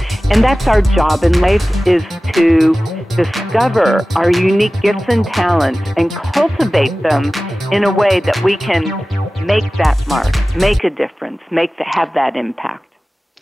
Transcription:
0.10 acid bass G2, open hi-hat, ride, tambourine
0.23 sub bass G1, acid bass G2, closed hi-hat, tambourine
0.35 acid bass A#2, kick, snare, clap, closed hi-hat, ride, tambourine
0.48 acid bass G3, closed hi-hat, tambourine
0.60 sub bass D1, acid bass C3, open hi-hat, ride, tambourine
0.73 sub bass F1, acid bass G2, kick, closed hi-hat, tambourine
0.85 acid bass G3, kick, closed hi-hat, tambourine
0.98 acid bass G2, closed hi-hat, tambourine
1.10 acid bass G2, open hi-hat, tambourine
1.23 sub bass D2, acid bass G2, snare, closed hi-hat, tambourine
1.35 acid bass G3, kick, snare, clap, closed hi-hat, ride, tambourine
1.48 acid bass G2, snare, closed hi-hat, ride, tambourine
1.60 sub bass G1, acid bass G2, snare, open hi-hat, ride, tambourine
1.73 acid bass G3, snare, closed hi-hat, ride, tambourine
1.85 acid bass G2, tambourine
1.98 acid bass G2, tambourine
2.10 acid bass F3, tambourine
2.23 acid bass F2, tambourine
2.35 acid bass G3, clap, tambourine
2.48 acid bass F2
2.60 acid bass C3, tambourine
2.73 acid bass A2, tambourine
2.85 acid bass G3, tambourine
2.98 acid bass G2
3.10 acid bass A#2, tambourine
3.23 acid bass G2, tambourine
3.35 acid bass G3, clap, tambourine
3.48 acid bass G2, tambourine
3.60 acid bass C3, tambourine
3.73 acid bass G2, tambourine
3.85 acid bass G3, tambourine
3.98 acid bass G2, tambourine
4.10 acid bass G2, tambourine
4.23 acid bass G2, tambourine
4.35 acid bass A#2, clap, tambourine
4.48 acid bass G3, tambourine
4.60 acid bass C3, tambourine
4.73 acid bass G2, tambourine
4.85 acid bass G3, tambourine
4.98 acid bass G2, tambourine
5.10 acid bass G2, tambourine
5.23 acid bass A#3, tambourine
5.35 acid bass G2, clap, tambourine
5.48 acid bass G2, tambourine
5.60 acid bass G2, tambourine
5.73 acid bass G2, tambourine
5.85 acid bass G2, tambourine
5.98 acid bass G2, tambourine
6.10 acid bass F3, tambourine
6.23 acid bass F2, tambourine
6.35 acid bass G3, clap, tambourine
6.48 acid bass F2
6.60 acid bass C3, tambourine
6.73 acid bass A2, tambourine
6.85 acid bass G3, tambourine
6.98 acid bass G2
7.10 acid bass A#2, tambourine
7.23 acid bass G2, tambourine
7.35 acid bass G3, clap, tambourine
7.48 acid bass G2, tambourine
7.60 acid bass C3, tambourine
7.73 acid bass G2, tambourine
7.85 acid bass G3, tambourine
7.98 acid bass G2, tambourine
8.10 acid bass G2, tambourine
8.23 acid bass G2, tambourine
8.35 acid bass A#2, clap, tambourine
8.48 acid bass G3, tambourine
8.60 acid bass C3, tambourine
8.73 acid bass G2, tambourine
8.85 acid bass G3
8.98 acid bass G2
9.10 acid bass G2
9.23 acid bass A#3
9.35 acid bass G2
9.48 acid bass G2
9.60 acid bass G2
9.73 acid bass G2
9.85 acid bass G2, kick, closed hi-hat, crash, ride, tambourine
9.98 acid bass G2, closed hi-hat, ride
10.10 acid bass F3, snare, open hi-hat, ride, tambourine
10.23 sub bass G1, acid bass F2, closed hi-hat, tambourine
10.35 acid bass G3, kick, snare, clap, closed hi-hat, ride, tambourine
10.48 acid bass F2, closed hi-hat
10.60 sub bass D1, acid bass C3, open hi-hat, ride, tambourine
10.73 sub bass F1, acid bass A2, kick, closed hi-hat, tambourine

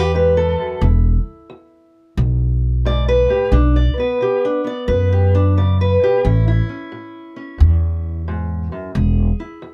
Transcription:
Already playing: upright bass E2, steel-string acoustic guitar C#4 G4 B4
0.14 steel-string acoustic guitar G#2 G4 B4
0.37 steel-string acoustic guitar A4
0.58 steel-string acoustic guitar F#2
0.81 upright bass E1, steel-string acoustic guitar E2 E4
1.50 steel-string acoustic guitar E2
2.17 upright bass B1, steel-string acoustic guitar E2
2.85 steel-string acoustic guitar G#2 D5
3.08 steel-string acoustic guitar B4
3.29 steel-string acoustic guitar A2 G4
3.52 upright bass B1, steel-string acoustic guitar B2 D4
3.76 steel-string acoustic guitar D5
3.98 steel-string acoustic guitar B3 B4
4.21 steel-string acoustic guitar B2 G4
4.45 steel-string acoustic guitar D4
4.64 steel-string acoustic guitar B3 D5
4.88 upright bass F#2, steel-string acoustic guitar B2 B4
5.12 steel-string acoustic guitar G4
5.35 steel-string acoustic guitar D4
5.57 steel-string acoustic guitar C#3 D5
5.81 steel-string acoustic guitar B4
6.01 steel-string acoustic guitar B2 G4
6.24 upright bass A1, steel-string acoustic guitar A2 C#4 E4
6.48 steel-string acoustic guitar E4
6.69 steel-string acoustic guitar C#4
6.92 steel-string acoustic guitar A2
7.36 steel-string acoustic guitar C#4
7.58 upright bass E2, steel-string acoustic guitar A2
8.28 steel-string acoustic guitar G#2
8.72 steel-string acoustic guitar F#2
8.95 upright bass E1, steel-string acoustic guitar E2 G#4
9.40 steel-string acoustic guitar E4
9.62 steel-string acoustic guitar E2

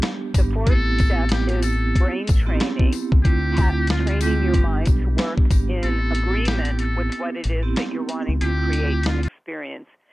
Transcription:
Already playing: vibraphone G3 B3 D4 G4
0.02 cross-stick, snare, closed hi-hat
0.34 fingered electric bass G#1, vibraphone G3 B3 D4 G4, kick, closed hi-hat, tambourine
0.66 fingered electric bass A1, vibraphone B3 C4 E4 G4, kick, closed hi-hat
0.71 muted trumpet A4
0.99 kick, closed hi-hat, tambourine
1.29 muted trumpet G4, cross-stick, snare, closed hi-hat
1.49 muted trumpet G4, closed hi-hat
1.63 muted trumpet A4, closed hi-hat, tambourine
1.96 kick, closed hi-hat
2.27 fingered electric bass A1, kick, closed hi-hat, tambourine
2.46 vibraphone B3 C4 E4 G4
2.60 cross-stick, snare, closed hi-hat
2.79 kick
2.93 closed hi-hat, tambourine
3.12 fingered electric bass C#2, kick
3.23 fingered electric bass D2, vibraphone A3 C4 E4 F4, muted trumpet G4, kick, closed hi-hat
3.57 kick, closed hi-hat, tambourine
3.87 muted trumpet F4, cross-stick, snare, closed hi-hat
4.07 muted trumpet F4, closed hi-hat
4.21 vibraphone A3 C4 E4 F4, muted trumpet G4, closed hi-hat, tambourine
4.54 fingered electric bass G1, vibraphone G3 B3 D4 G4, kick, closed hi-hat
4.86 fingered electric bass B1, kick, closed hi-hat, tambourine
5.18 cross-stick, snare, closed hi-hat
5.38 kick
5.50 fingered electric bass G#1, vibraphone G3 B3 D4 G4, kick, closed hi-hat, tambourine
5.82 fingered electric bass A1, vibraphone B3 C4 E4 G4, muted trumpet A4, closed hi-hat
6.15 closed hi-hat
6.45 muted trumpet G4, cross-stick, snare, closed hi-hat
6.65 muted trumpet G4, closed hi-hat
6.79 muted trumpet A4, closed hi-hat
7.12 closed hi-hat
7.44 fingered electric bass A1, closed hi-hat
7.62 vibraphone B3 C4 E4 G4
7.76 cross-stick, snare, closed hi-hat
8.09 closed hi-hat
8.28 fingered electric bass C#2
8.41 fingered electric bass D2, vibraphone A3 C4 E4 F4, muted trumpet G4, closed hi-hat
8.73 closed hi-hat
9.03 muted trumpet F4, cross-stick, snare, closed hi-hat
9.23 muted trumpet F4, closed hi-hat

